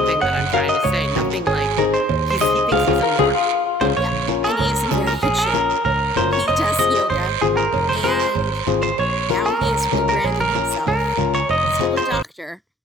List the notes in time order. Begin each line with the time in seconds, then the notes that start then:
Already playing: C2 C4 D#4 G#4 D#5
0.06 short guiro
0.21 F#1 F#5, cowbell, long guiro
0.37 high conga
0.53 C#4 F#4 A#4 F5, cowbell, high conga, short guiro
0.68 D#5, short guiro
0.84 C#2 C#5, cowbell, low conga, long guiro
1.15 A#1 C#4 F#4 A#4, cowbell, high conga, low conga, low timbale, short guiro
1.30 short guiro
1.46 G#1 G#4, cowbell, long guiro
1.78 C4 D#4 G#4 A#4, cowbell, high conga, short guiro
1.94 C5, short guiro
2.09 D#2, cowbell, low conga, long guiro
2.31 C5
2.40 C2 C4 D#4 G#4 D#5, cowbell, high conga, short guiro
2.56 short guiro
2.71 C#2 C#4 F4 G#4 F5, high conga, high timbale, long guiro
2.87 C#2 C#4 F4 G#4, high conga, high timbale, long guiro
3.02 A#4
3.19 C#2 C#4 F4 G#4, high conga, high timbale, long guiro
3.35 F4
3.66 F4
3.81 C#2 C#4 F4 G#4 C5, high conga, high timbale, long guiro
3.97 A#1 C#5, cowbell, high conga, long guiro
4.12 high conga
4.28 C#4 F4 A#4, high conga, short guiro
4.44 A#4, short guiro
4.59 C#2, cowbell, high conga, low conga, long guiro
4.91 C#2 C#4 F4 G#4 C#5, high conga, low timbale, short guiro
5.06 A#4, short guiro
5.22 A#1 G#4, cowbell, high conga, low conga, long guiro
5.39 A#4
5.53 C#4 F4 A#4, high conga, short guiro
5.70 short guiro
5.85 C#2 A#4, cowbell, high conga, low conga, long guiro
6.16 F#1 C#4 F4 A#4 C5, high conga, low conga, low timbale, short guiro
6.33 C#5, short guiro
6.48 F1 D#5, cowbell, high conga, long guiro
6.79 C4 F4 G#4 D#5, high conga, short guiro
6.95 short guiro
7.10 G#1 C5, cowbell, high conga, low conga, long guiro
7.42 G#1 C4 F4 G#4, high conga, short guiro
7.57 A#4, high conga, short guiro
7.73 F1, cowbell, high conga, low conga, long guiro
7.88 C5, high conga
8.03 C4 F4 G#4 C5, high conga, short guiro
8.20 short guiro
8.35 G#1, cowbell, high conga, low conga, long guiro
8.67 G#1 C4 F4 G#4, high conga, low conga, short guiro
8.82 C5, high conga, short guiro
8.98 A#1 C#5, cowbell, high conga, long guiro
9.29 C#4 F4 A#4, high conga, short guiro
9.45 A#4, short guiro
9.61 C#2, cowbell, high conga, low conga, long guiro
9.92 C#2 C#4 F4 A#4, high conga, low timbale, short guiro
10.08 A#4, high conga, short guiro
10.24 A#1 G#4, cowbell, long guiro
10.40 A#4, high conga
10.55 C#4 F4 A#4, high conga, short guiro
10.71 short guiro
10.87 C#2 A#4, cowbell, high conga, low conga, long guiro
11.17 C#2 C#4 F4 A#4, high conga, low conga, short guiro
11.33 C#5, high conga, short guiro
11.49 F1 D#5, cowbell, long guiro
11.64 high conga
11.79 C4 F4 G#4, high conga, short guiro
11.96 C5, short guiro
12.12 G#1, cowbell, high conga, low conga, long guiro